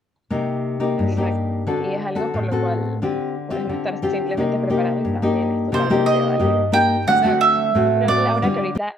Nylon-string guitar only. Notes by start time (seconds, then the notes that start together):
0.30 C3 A#3 D#4 G4
0.80 A#3 D#4 G4
0.99 G2
1.17 A#3 D#4 G4
1.67 D3 C4 F#4 A4
2.15 C4 F#4 A4
2.34 A2
2.51 C4 F#4 A4
3.02 D3 C4 F4 G4
3.50 C4 F4 G4
3.69 D3
4.02 C4 F4 G4
4.37 C3 A#3 D#4 G4
4.70 A#3 D#4 G4
5.05 G2
5.22 A#3 D#4 G4
5.72 C3 A#3 D#4 G4
5.90 A#3 D#4 G4
6.40 G2 A#3 D#4 G4
6.72 A#3 D#4 G4
7.07 D3 A3 C4 F#4
7.24 A3 C4 F#4
7.75 A2 A3 C4 F#4
8.08 A3 C4 F#4
8.42 D3 G3 C4 F4